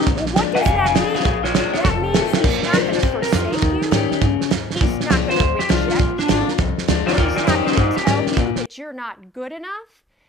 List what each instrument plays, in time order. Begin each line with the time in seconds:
0.01 snare
0.07 upright bass A#1, steel-string acoustic guitar A#2, kick, snare
0.17 snare
0.26 snare
0.36 steel-string acoustic guitar F3 G#3 D4 F4, snare, hi-hat pedal
0.54 steel-string acoustic guitar D4 F4, clean electric guitar F5 G#5, snare
0.65 upright bass F1, steel-string acoustic guitar F2, clean electric guitar F5 G#5, kick, snare
0.85 clean electric guitar F5 G#5, snare
0.95 steel-string acoustic guitar F3 G#3 D4 F4, clean electric guitar G#4 F5, snare, hi-hat pedal
1.14 steel-string acoustic guitar D4 F4, clean electric guitar G#4 F5, muted upright bass stroke, snare
1.20 snare
1.25 upright bass A#1, steel-string acoustic guitar A#2, clean electric guitar G#4 F5, kick, snare
1.44 clean electric guitar F4 C#5, snare
1.54 steel-string acoustic guitar F3 G#3 D4 F4, clean electric guitar F4 C#5, snare, hi-hat pedal
1.73 steel-string acoustic guitar D4 F4, clean electric guitar F4 C#5, muted upright bass stroke, snare
1.84 upright bass F1, steel-string acoustic guitar F2, clean electric guitar A4, kick, snare
2.14 steel-string acoustic guitar D#3 A3 C4 F4, snare, hi-hat pedal
2.33 muted upright bass stroke, snare
2.44 upright bass A#1, steel-string acoustic guitar A#2, kick, snare, crash
2.63 muted upright bass stroke, snare
2.73 upright bass C2, steel-string acoustic guitar F3 G#3 D4 F4, clean electric guitar C5, snare, hi-hat pedal
2.92 steel-string acoustic guitar D4 F4, muted upright bass stroke, snare
2.98 snare
3.02 upright bass D2, steel-string acoustic guitar C3, kick, snare
3.22 clean electric guitar A#4, muted upright bass stroke, snare
3.32 upright bass F2, steel-string acoustic guitar D3, clean electric guitar F4, snare, hi-hat pedal
3.52 clean electric guitar D#4, muted upright bass stroke, snare
3.57 snare
3.62 upright bass D#2, steel-string acoustic guitar D#3, kick, snare
3.82 snare
3.91 upright bass G#2, steel-string acoustic guitar D#3 G3 C#4 G4, snare, hi-hat pedal
4.11 muted upright bass stroke, snare
4.21 upright bass G2, steel-string acoustic guitar C#3, kick, snare
4.41 muted upright bass stroke, snare
4.51 upright bass D#2, steel-string acoustic guitar G#2, snare, hi-hat pedal
4.71 muted upright bass stroke, snare
4.76 snare
4.81 upright bass A#1, steel-string acoustic guitar A#2, kick, snare
5.00 muted upright bass stroke, snare
5.10 upright bass C#2, steel-string acoustic guitar F3 G#3 D4 F4, snare, hi-hat pedal
5.29 steel-string acoustic guitar D4 F4, clean electric guitar C5, snare
5.35 snare
5.40 upright bass D2, steel-string acoustic guitar F2, kick, snare
5.59 clean electric guitar G4, snare
5.69 upright bass C2, steel-string acoustic guitar F3 G#3 D4 F4, clean electric guitar F4, snare, hi-hat pedal
5.88 steel-string acoustic guitar D4 F4, snare
5.94 snare
5.99 upright bass A#1, steel-string acoustic guitar A#2, kick, snare
6.18 clean electric guitar D4, muted upright bass stroke, snare
6.28 upright bass G#1, steel-string acoustic guitar F3 G#3 D4 F4, snare, hi-hat pedal
6.47 steel-string acoustic guitar D4 F4, muted upright bass stroke, snare
6.58 upright bass C2, steel-string acoustic guitar F2, kick, snare
6.78 muted upright bass stroke, snare
6.88 upright bass D2, steel-string acoustic guitar F3 G#3 D4 F4, snare, hi-hat pedal
7.06 steel-string acoustic guitar D4 F4, clean electric guitar F4 D5, snare
7.13 clean electric guitar F4, snare
7.18 upright bass D#2, steel-string acoustic guitar D#3, clean electric guitar D5, kick, snare
7.36 clean electric guitar F4 D5, muted upright bass stroke, snare
7.46 upright bass F2, steel-string acoustic guitar D#3 G3 C#4 G4, clean electric guitar D#4 C5, snare, hi-hat pedal
7.66 steel-string acoustic guitar C#4 G4, clean electric guitar D#4 C5, muted upright bass stroke, snare
7.72 clean electric guitar D#4, snare
7.77 upright bass G2, steel-string acoustic guitar A#2, clean electric guitar C5, kick, snare
7.96 clean electric guitar G4, muted upright bass stroke, snare
8.07 upright bass G#2, steel-string acoustic guitar D#3 G3 C#4 G4, snare, hi-hat pedal
8.26 steel-string acoustic guitar C#4 G4, muted upright bass stroke, snare
8.32 snare
8.37 upright bass A#2, steel-string acoustic guitar A#2, kick, snare
8.55 muted upright bass stroke, snare